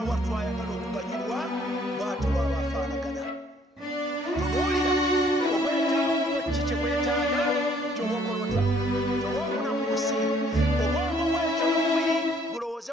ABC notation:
X:1
M:4/4
L:1/8
Q:1/4=57
K:Bm
V:1 name="Violin section"
^A2 B2 c2 z d | f2 e2 d3 A | B2 c2 d e3 |]
V:2 name="Violin section"
z2 e2 z2 e2 | z2 B2 z2 B2 | z2 B2 z2 B2 |]
V:3 name="Cello section"
^A,2 B,2 C2 z D | F2 E2 D3 A, | B,2 C2 D E3 |]
V:4 name="Viola section"
F,2 G,2 ^A,2 z B, | D2 C2 B,3 F, | G,2 A,2 B, C3 |]
V:5 name="Double bass section" clef=bass
C,,2 z2 C,,2 z2 | D,,2 z2 D,,2 z2 | G,,,2 z2 D,,2 z2 |]